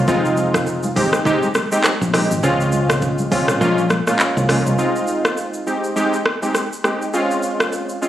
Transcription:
0.08 F1 G#3 C4 D#4 F4, kick, low conga, shaker
0.25 shaker
0.37 high conga, shaker
0.54 kick, cross-stick, shaker
0.67 shaker
0.83 high conga, shaker
0.96 G#1 G#3 C4 D#4 G4, kick, open hi-hat, high conga, low conga, shaker
1.13 cross-stick, shaker
1.25 G#3 C4 D#4 G4, kick, low conga, shaker
1.43 high conga, shaker
1.55 cross-stick, high conga, shaker
1.72 G#3 C4 D#4 G4, shaker
1.84 cross-stick, clap, high conga, shaker
2.01 A#1, shaker
2.13 G#3 C4 D#4 G4, cross-stick, open hi-hat, high conga, low conga, shaker
2.31 G#1, shaker
2.43 C#2 G#3 C4 C#4 F4, low conga, shaker
2.60 shaker
2.72 high conga, shaker
2.90 cross-stick, mid tom, shaker
3.02 kick, shaker
3.18 high conga, shaker
3.31 G#3 C4 C#4 F4, kick, open hi-hat, high conga, low conga, shaker
3.48 cross-stick, mid tom, shaker
3.61 A#1 G#3 A#3 C#4 F4, low conga, shaker
3.78 high conga, shaker
3.90 cross-stick, high conga, shaker
4.07 G#3 A#3 C#4 F4, cross-stick, shaker
4.19 clap, shaker
4.37 C2, shaker
4.49 G#3 A#3 C#4 F4, cross-stick, open hi-hat, high conga, low conga, shaker
4.66 C2, shaker
4.78 G#3 C4 D#4 F4, shaker
4.96 shaker
5.07 shaker
5.25 cross-stick, shaker
5.37 shaker
5.54 shaker
5.66 G#3 C4 D#4 G4, shaker
5.84 shaker
5.96 G#3 C4 D#4 G4, shaker
6.13 shaker
6.26 cross-stick
6.42 G#3 C4 D#4 G4, shaker
6.55 cross-stick, shaker
6.73 shaker
6.84 G#3 C4 D#4 G4, cross-stick, shaker
7.02 shaker
7.13 G#3 C4 C#4 F4, shaker
7.31 shaker
7.43 shaker
7.60 cross-stick, shaker
7.72 shaker
7.89 shaker
8.02 G#3 C4 C#4 F4, shaker

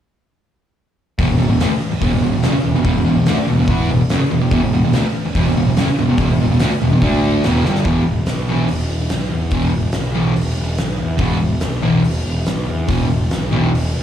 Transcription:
1.19 E1 E2 B2, kick, open hi-hat
1.29 E1 E2 B2
1.39 E1 E2 B2
1.49 E1 E2 B2
1.60 D2 D3 A3, snare, open hi-hat
1.70 muted distorted electric guitar stroke, muted picked electric bass stroke
1.91 muted distorted electric guitar stroke, muted picked electric bass stroke
2.01 E1 E2 B2, kick, open hi-hat
2.12 E1 E2 B2
2.22 E1 E2 B2
2.33 E1 E2 B2
2.43 F#1 F#2 C#3, snare, open hi-hat
2.53 muted distorted electric guitar stroke, muted picked electric bass stroke
2.64 E1 E2 B2
2.75 E1 E2 B2
2.84 E1 E2 B2, kick, open hi-hat
2.94 E1 E2 B2
3.05 E1 E2 B2
3.16 E1 E2 B2
3.26 D2 D3 A3, snare, open hi-hat
3.37 muted distorted electric guitar stroke, muted picked electric bass stroke
3.48 E1 E2 B2
3.57 E1 E2 B2
3.67 E2 E3 B3 E4, kick, open hi-hat
3.89 E1 E2 B2
4.01 muted distorted electric guitar stroke, muted picked electric bass stroke
4.09 F#1 F#2 C#3, snare, open hi-hat
4.21 muted distorted electric guitar stroke, muted picked electric bass stroke
4.31 E1 E2 B2
4.42 E1 E2 B2
4.51 E1 E2 B2, kick, open hi-hat
4.62 E1 E2 B2
4.73 E1 E2 B2
4.84 E1 E2 B2
4.93 D2 D3 A3, snare, open hi-hat
5.04 muted distorted electric guitar stroke, muted picked electric bass stroke
5.25 muted distorted electric guitar stroke, muted picked electric bass stroke
5.35 E1 E2 B2, kick, open hi-hat
5.46 E1 E2 B2
5.57 E1 E2 B2
5.66 E1 E2 B2
5.76 F#1 F#2 C#3, snare, open hi-hat
5.87 muted distorted electric guitar stroke, muted picked electric bass stroke
5.98 E1 E2 B2
6.08 E1 E2 B2
6.18 E1 E2 B2, kick, open hi-hat
6.29 E1 E2 B2
6.40 E1 E2 B2
6.50 E1 E2 B2
6.59 D2 D3 A3, snare, open hi-hat
6.70 muted distorted electric guitar stroke, muted picked electric bass stroke
6.81 E1 E2 B2
6.92 E1 E2 B2
7.02 D2 D3 A3 D4, kick, open hi-hat
7.43 E1 E2 B2 E3, snare, open hi-hat
7.63 G1 G2 D3 G3, snare
7.76 snare
7.84 E1 E2 B2 E3, kick, open hi-hat
8.07 E1
8.26 B1, snare, open hi-hat
8.48 E2 B2 E3
8.68 E1, open hi-hat
8.91 E1
9.09 B1, snare, open hi-hat
9.32 E2
9.51 E1 E2 B2 E3, kick, open hi-hat
9.74 E1
9.92 B1, snare, open hi-hat
10.14 E2 B2 E3
10.36 E1, open hi-hat
10.58 E1
10.78 B1, snare, open hi-hat
11.00 E2
11.18 E1 E2 B2 E3, kick, open hi-hat
11.42 E1
11.60 B1, snare, open hi-hat
11.82 E2 B2 E3
12.04 E1, open hi-hat
12.26 E1
12.46 B1, snare, open hi-hat
12.68 E2
12.88 E1 E2 B2 E3, kick, open hi-hat
13.10 E1
13.30 B1, snare, open hi-hat
13.51 E2 B2 E3
13.74 E1, open hi-hat
13.95 E1

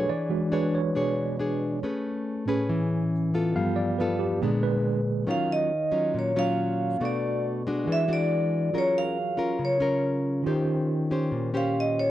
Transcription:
Already playing: B2 A3 D4 G#4 A4 B4 C#5
0.09 E3 D5
0.29 E3 G#3 D4 F#4
0.52 D4 G#4 B4 C#5
0.75 C#5
0.95 B2 D4 G#4 C#5
1.39 D4 G#4 C#5
1.83 A3 C#4 G#4 B4
2.46 A2 C#4 G#4 B4
2.69 E3
3.34 B3 F4 A4
3.55 G2 F3 G3 B3 F5
3.76 D5
3.98 B3 F4 A4 B4
4.19 G4
4.41 A#2 D3 G#3 B3 D4 G#4
4.63 B4
5.24 D#3 F#3 C#4 F4 A#4
5.29 C#5 F5
5.52 D#5
5.91 F#3 C#4 F4
6.14 A#2
6.19 C#5
6.36 F#3 C#4 F4 F5
6.98 B2 A3 B3 D4 F#4 A4
7.02 D5 C#6
7.67 G#3 D4 F#4
7.85 E3 F#4 G#4
7.89 B4 D5 E5
8.08 G#3 D4 F#4
8.13 D5
8.72 F#3 C#4 F4 G#4 A#4
8.77 A#4 C#5
8.98 F5
9.37 C#4 F4 A#4
9.59 C#3
9.65 C#5
9.80 C#4 F4 A#4
10.42 D#3 C#4 F4 G4
10.47 G4 A#4 C5
11.11 C#4 G4 C5
11.32 A#2
11.54 C#4 G4 C5 F5
11.80 D#5
11.99 C#5

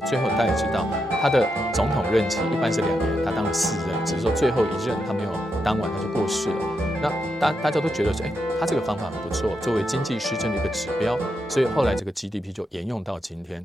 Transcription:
Already playing: A2 G3 C#4 E4 G4 A4 C#5 E5 G5
0.01 pandeiro, maracas
0.14 G4 A4 C#5 D5 G5, pandeiro, maracas
0.29 A2 G3 C#4 E4 G4 A4 C#5 G5, pandeiro, tamborim, maracas, surdo
0.47 A2 E3 C#5, pandeiro, maracas, surdo
0.64 pandeiro, maracas
0.77 G3 C#4 E4 G4 A4 C#5 G5, pandeiro, maracas, surdo
0.92 C#3 A4 C#5 E5 G5, pandeiro, tamborim, maracas, surdo
1.10 D3 A3 C4 F4 A4 C5 D5 G5, pandeiro, tamborim, maracas, surdo
1.27 A4 C5 D5, pandeiro, maracas, surdo
1.40 A3 C4 F4 A4 C5 D5 F5, pandeiro, tamborim, maracas
1.55 A2 F4 A4 C5 D5, pandeiro, maracas, surdo
1.73 A2 A4, pandeiro, tamborim, maracas, surdo
1.89 A3 C4 F4 A4 C5 D5, pandeiro, tamborim, maracas
2.03 F4 A4 C5 D5, pandeiro
2.17 D3 G#3 E4 A4 C5 D5, pandeiro, maracas
2.36 E3 E4 G#4 B4 E5, pandeiro, tamborim, maracas, surdo
2.54 E5, pandeiro, maracas
2.66 E4 G#4 B4 C5 E5, pandeiro
2.81 E3 G#3 B3 E4 G#4 B4 E5, pandeiro, tamborim, maracas, surdo
2.99 B2 E3 E4 G#4, pandeiro, maracas, surdo
3.17 B4, pandeiro, maracas
3.29 G#3 B3 E4 G#4 A4 B4 E5, pandeiro
3.44 E3 G#4 B4 E5, pandeiro, tamborim, maracas, surdo
3.62 E3 G#3 B3 E4 G#4 B4 E5, pandeiro, tamborim, maracas, surdo
3.78 G#4 B4 E5, pandeiro, maracas, surdo
3.92 E3 E4 G#4 B4 E5, pandeiro, tamborim
4.07 G#3 B3 E4 G#4 B4 E5, pandeiro, maracas, surdo
4.26 B2 D3 D4 B4, pandeiro, tamborim, maracas, surdo
4.42 G#4 A4 B4 E5, pandeiro, tamborim, maracas
4.56 B2 G#3 B3 E4 G#4 A4 B4 E5, pandeiro
4.70 G#4 B4 E5, pandeiro, maracas
4.89 A2 G3 C4 E4 G4 C5 E5 A5, pandeiro, maracas, surdo
5.01 C5
5.05 B4, pandeiro, maracas
5.18 G4 A4 C5 E5 A5, pandeiro
5.33 E3 G3 C4 E4 G4 C5 E5 A5, pandeiro, maracas, surdo
5.52 A2 E3, pandeiro, maracas, surdo
5.69 G3 C4 E4 A4, pandeiro, maracas
5.82 G4 C5 E5 A5, pandeiro, maracas
5.97 G3 C4 E4 C5 E5 A5, pandeiro, maracas, surdo
6.15 A2 G3 A3 C4 E4 G4 C5 E5 A5, pandeiro, maracas, surdo
6.32 C5 E5 A5, pandeiro, maracas, surdo
6.45 G3 C4 E4 G4 C5 E5 A5, pandeiro
6.60 E3 G4 C5 E5 A5, pandeiro, maracas, surdo
6.78 E3 G3 C4 E4 D5, pandeiro, maracas, surdo
6.95 C5 E5 A5, pandeiro, maracas
7.08 G4 C5 E5 A5, pandeiro, maracas
7.23 E3 C5 E5 A5, pandeiro, maracas
7.41 A2 F3 C4 E4 F4 A4 C5 E5, pandeiro, maracas, surdo
7.58 D5, pandeiro, maracas
7.71 F3 C4 E4 F4 A4 C5 E5, pandeiro
7.86 C3 F4 A4 C5 E5, pandeiro, maracas, surdo
8.04 A2, pandeiro, maracas, surdo
8.21 F3 C4 E4 C5, pandeiro, maracas
8.35 F4 A4 B4 C5 E5, pandeiro, maracas
8.49 A4 C5 E5, pandeiro, maracas, surdo
8.68 A2 F3 A3 C4 E4 F4 A4 C5 E5, pandeiro, maracas, surdo
8.84 A4 C5 E5, pandeiro, maracas, surdo
8.98 F4 A4 C5 E5, pandeiro, maracas
9.12 C3 F3 C4 E4 F4 A4 C5 E5, pandeiro, maracas, surdo
9.30 A2 C3 A4, pandeiro, maracas, surdo
9.47 A4 C5 E5, pandeiro, maracas
9.61 F3 C4 E4 F4 A4 C5 E5, pandeiro, maracas
9.76 A2 A4 C5 E5, pandeiro, maracas
9.93 D3 F3 A3 E4 F4 A4 D5 E5, pandeiro, maracas, surdo
10.10 C5, pandeiro, maracas
10.23 F3 A3 E4 F4 A4 D5 E5, pandeiro
10.39 A2 F4 A4 D5 E5, pandeiro, maracas, surdo
10.57 A2 D3, pandeiro, maracas, surdo
10.73 F3 A3 E4 C5, pandeiro, maracas
10.87 F4 A4 B4 D5 E5, pandeiro, maracas, surdo
11.02 A4 D5 E5, pandeiro, maracas, surdo
11.20 D3 F3 A3 E4 F4 A4 D5 E5, pandeiro, maracas, surdo
11.36 A4 D5 E5, pandeiro, maracas, surdo
11.50 F4 A4 D5 E5, pandeiro
11.65 A2 F3 A3 E4 F4 A4 D5 E5, pandeiro, maracas, surdo
11.83 A2 B4, pandeiro, maracas, surdo

